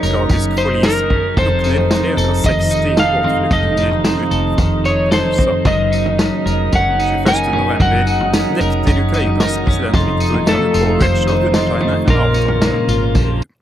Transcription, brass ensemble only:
0.00 1.32 C#3 medium
0.00 1.32 F#3 medium
0.00 1.32 A#3 medium
0.00 1.32 D#4 medium
1.38 5.62 C3 medium
1.38 5.62 F3 medium
1.38 5.62 A3 medium
1.38 5.62 D#4 medium
5.66 9.90 C#3 medium
5.66 9.91 F#3 medium
5.66 9.90 A#3 medium
5.66 12.05 D#4 medium
9.95 12.07 C3 medium
9.95 13.44 F3 medium
9.95 12.06 A3 medium
12.08 13.44 C#3 medium
12.08 13.44 A#3 medium
12.08 13.44 F4 medium

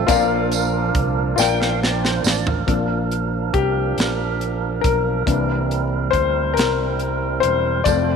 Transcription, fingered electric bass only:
0.09 0.91 A#1 medium
0.95 1.35 C2 medium
1.38 2.21 A#1 medium
2.24 2.64 A1 medium
2.68 3.50 A#1 medium
3.54 3.94 C2 medium
3.97 4.80 A#1 medium
4.84 5.24 B1 medium
5.27 6.09 C2 loud
6.13 6.57 D2 medium
6.57 7.39 C2 medium
7.43 7.83 E1 medium
7.86 8.15 F1 medium

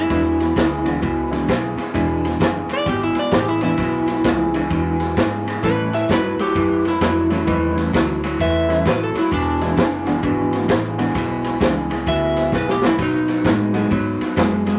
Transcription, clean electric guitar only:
0.10 0.53 E2 medium
0.10 0.54 B2 medium
0.56 0.83 E2 medium
0.56 0.83 C#3 medium
0.85 1.00 E2 medium
0.85 1.01 C#3 medium
1.02 1.45 E2 medium
1.02 1.45 B2 medium
1.49 1.75 E2 medium
1.49 1.75 C#3 medium
1.78 1.93 E2 medium
1.78 1.93 C#3 medium
1.94 2.37 E2 medium
1.94 2.37 B2 medium
2.41 2.67 E2 medium
2.41 2.67 C#3 medium
2.70 2.85 E2 medium
2.70 2.85 C#3 medium
2.87 3.30 E2 medium
2.87 3.30 B2 medium
3.33 3.59 E2 medium
3.33 3.59 C#3 medium
3.62 3.77 E2 medium
3.62 3.77 C#3 medium
3.79 4.22 E2 medium
3.79 4.22 B2 medium
4.26 4.52 E2 medium
4.26 4.52 C#3 medium
4.55 4.70 E2 medium
4.55 4.70 C#3 medium
4.72 5.14 E2 medium
4.72 5.14 B2 medium
5.17 5.44 E2 medium
5.17 5.44 C#3 medium
5.47 5.62 E2 medium
5.47 5.62 C#3 medium
5.64 6.06 A2 medium
5.64 6.06 E3 medium
6.10 6.36 A2 medium
6.10 6.36 F#3 medium
6.39 6.54 A2 medium
6.39 6.54 F#3 medium
6.55 6.98 A2 medium
6.55 6.98 E3 medium
7.01 7.28 A2 medium
7.01 7.28 F#3 medium
7.30 7.45 A2 medium
7.30 7.46 F#3 medium
7.47 7.90 A2 medium
7.47 7.90 E3 medium
7.94 8.20 A2 medium
7.94 8.20 F#3 medium
8.24 8.38 A2 medium
8.24 8.38 F#3 medium
8.40 8.82 A2 medium
8.40 8.83 E3 medium
8.85 9.12 A2 medium
8.85 9.12 F#3 medium
9.15 9.30 A2 medium
9.15 9.30 F#3 medium
9.31 9.74 E2 medium
9.31 9.74 B2 medium
9.77 10.03 E2 medium
9.77 10.04 C#3 medium
10.06 10.21 E2 medium
10.06 10.21 C#3 medium
10.23 10.66 E2 medium
10.23 10.66 B2 medium
10.68 10.95 E2 medium
10.68 10.95 C#3 loud
10.98 11.13 E2 medium
10.98 11.13 C#3 medium
11.16 11.58 E2 medium
11.16 11.58 B2 loud
11.60 11.87 E2 medium
11.60 11.87 C#3 medium
11.90 12.05 E2 medium
11.90 12.05 C#3 medium
12.07 12.50 E2 medium
12.07 12.50 B2 medium
12.53 12.79 E2 medium
12.53 12.80 C#3 medium
12.83 12.97 E2 medium
12.83 12.98 C#3 medium
12.99 13.42 B2 medium
12.99 13.42 F#3 medium
13.45 13.71 B2 medium
13.45 13.72 G#3 medium
13.74 13.89 B2 medium
13.74 13.89 G#3 medium
13.91 14.33 B2 medium
13.91 14.34 F#3 medium
14.36 14.63 B2 medium
14.36 14.63 G#3 medium
14.66 14.78 B2 medium
14.66 14.78 G#3 medium

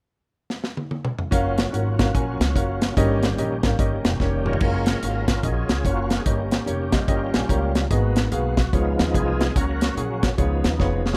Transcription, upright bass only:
1.32 1.67 F#1 medium
1.73 2.08 G#1 medium
2.15 2.37 A#1 medium
2.40 2.53 C#2 medium
2.56 2.91 F#1 medium
2.97 3.32 G1 loud
3.38 3.60 A#1 medium
3.64 3.77 G#1 medium
3.79 4.01 G1 medium
4.05 4.18 F1 medium
4.20 4.55 F1 medium
4.61 4.96 F#1 medium
5.03 5.38 G#1 medium
5.43 5.66 A#1 medium
5.69 5.82 C#2 medium
5.85 6.20 F#1 medium
6.26 6.61 G1 medium
6.67 7.02 F1 medium
7.08 7.30 G1 medium
7.34 7.47 A#1 medium
7.49 7.84 C#2 medium
7.91 8.26 G#1 loud
8.32 8.67 B1 medium
8.73 8.95 C#2 medium
9.00 9.12 D#2 medium
9.14 9.49 C2 medium
9.56 9.91 C#2 medium
9.97 10.32 A#1 medium
10.38 10.60 C#2 medium
10.65 10.78 D#2 medium
10.80 11.15 F1 medium

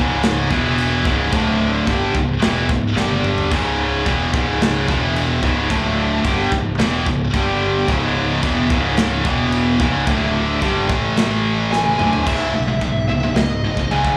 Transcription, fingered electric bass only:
0.00 0.46 C#1 loud
0.50 1.01 E1 loud
1.05 1.31 C#1 loud
1.32 1.83 D1 loud
1.87 2.12 G1 medium
2.15 2.40 C#1 medium
2.42 2.67 E1 loud
2.69 2.94 C#1 medium
2.96 3.47 G1 loud
3.51 4.02 C#1 medium
4.06 4.31 E1 medium
4.33 4.84 C#1 medium
4.88 5.39 E1 loud
5.43 5.68 C#1 loud
5.70 6.21 D1 loud
6.25 6.50 G1 medium
6.52 6.77 C#1 medium
6.78 7.04 E1 loud
7.06 7.32 C#1 medium
7.33 7.84 G1 loud
7.88 8.39 C#1 medium
8.43 8.69 E1 medium
8.70 9.21 C#1 medium
9.25 9.76 E1 loud
9.79 10.05 C#1 medium
10.07 10.58 D1 medium
10.62 10.88 G1 medium
10.89 11.95 A1 medium
12.00 12.25 D1 loud
12.26 12.50 C#1 medium
12.54 12.77 B1 medium
12.81 13.05 B1 medium
13.08 13.32 C#1 medium
13.36 13.59 C#1 medium
13.63 13.87 G#1 medium
13.91 14.15 C#2 medium

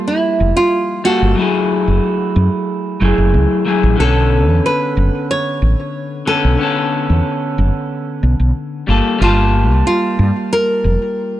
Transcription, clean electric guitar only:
0.00 1.02 F3 medium
0.00 1.00 G3 medium
0.00 1.01 A#3 medium
0.00 1.03 A4 medium
1.04 1.34 G3 medium
1.04 1.34 A#3 medium
1.04 1.35 F4 medium
1.04 1.35 A4 medium
1.35 2.97 F#3 medium
1.35 2.98 A3 medium
1.35 2.99 E4 medium
1.41 2.99 G#4 medium
3.00 3.62 F#3 medium
3.00 3.63 A3 medium
3.00 3.63 E4 medium
3.00 3.64 G#4 medium
3.65 3.95 F#3 medium
3.65 3.95 A3 medium
3.65 3.96 E4 medium
3.65 3.96 G#4 medium
3.96 6.22 D3 medium
3.96 6.23 B3 medium
3.96 6.24 C#4 medium
4.02 6.25 A4 medium
6.26 6.56 D3 medium
6.26 6.56 B3 medium
6.26 6.57 C#4 medium
6.26 6.57 A4 medium
6.57 8.83 D3 medium
6.57 8.84 B3 medium
6.57 8.85 C#4 medium
6.63 8.86 A4 medium
8.87 9.16 G3 medium
8.87 9.17 A#3 medium
8.87 9.17 F4 medium
8.87 9.18 A4 medium
9.18 11.39 G3 medium
9.18 11.39 A#3 medium
9.18 11.39 F4 medium
9.24 11.39 A5 medium

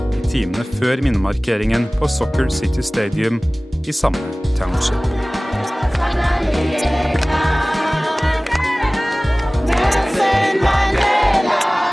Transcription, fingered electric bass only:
0.00 0.17 G#1 loud
0.24 0.38 G#1 loud
0.54 muted fingered electric bass stroke soft
0.73 0.81 G#2 medium
1.03 1.11 G#1 medium
1.14 muted fingered electric bass stroke medium
1.33 1.41 B1 medium
1.63 1.71 F#1 medium
1.93 2.01 G#1 loud
2.04 2.18 C#2 loud
2.23 2.31 D2 medium
2.34 2.57 D#2 medium
2.64 2.78 D#2 loud
2.94 muted fingered electric bass stroke medium
3.13 3.21 D#3 loud
3.43 3.51 D#2 medium
3.54 muted fingered electric bass stroke soft
3.73 3.81 D#2 medium
4.03 4.11 G#1 loud
4.44 4.58 A#1 loud
4.63 4.71 G1 medium
4.74 4.97 G#1 loud
5.04 5.18 G#1 loud
5.34 muted fingered electric bass stroke medium
5.53 5.61 G#2 medium
5.83 5.91 G#1 medium
6.13 6.21 B1 medium
6.24 6.38 F#1 loud
6.43 6.51 G#1 medium
6.54 6.68 D#2 loud
6.84 6.98 C#2 medium
7.03 7.11 D2 medium
7.14 7.37 D#2 loud
7.44 7.58 D#2 loud
7.75 muted fingered electric bass stroke soft
7.93 8.01 D#3 loud
8.23 8.31 D#2 medium
8.35 muted fingered electric bass stroke medium
8.53 8.61 D#2 loud
8.83 8.91 G#1 medium
9.24 9.38 A#1 loud
9.43 9.51 G1 medium
9.54 9.77 G#1 medium
9.84 9.98 G#1 loud
10.14 muted fingered electric bass stroke medium
10.33 10.41 G#2 loud
10.63 10.71 G#1 medium
10.74 muted fingered electric bass stroke medium
10.93 11.01 B1 medium
11.23 11.31 F#1 medium

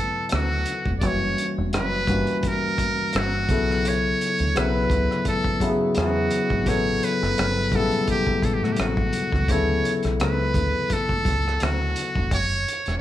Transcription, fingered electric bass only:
0.33 0.63 D2 medium
0.87 1.03 E1 medium
1.03 1.34 F#1 medium
1.58 1.74 E1 medium
1.74 2.05 F#1 medium
2.08 2.25 G1 medium
3.15 3.46 G1 medium
3.50 4.12 B1 medium
4.40 4.54 D2 medium
4.57 4.87 B1 medium
4.91 5.07 C#2 medium
5.97 6.28 E2 medium
6.51 6.65 G#1 medium
6.67 6.98 A1 medium
7.23 7.36 F#1 medium
7.39 7.69 G1 medium
7.73 7.90 A1 medium
8.44 8.60 A1 medium
8.63 8.77 A2 medium
8.79 9.10 A1 medium
9.33 9.47 C#2 medium
9.50 9.81 D2 medium
10.05 10.21 B1 medium
10.21 10.52 C#2 medium
10.55 10.72 D2 medium
11.26 11.57 C#2 medium
11.62 11.93 D2 medium
12.17 12.30 E1 medium
12.32 12.63 F#1 medium
12.87 13.00 E1 medium

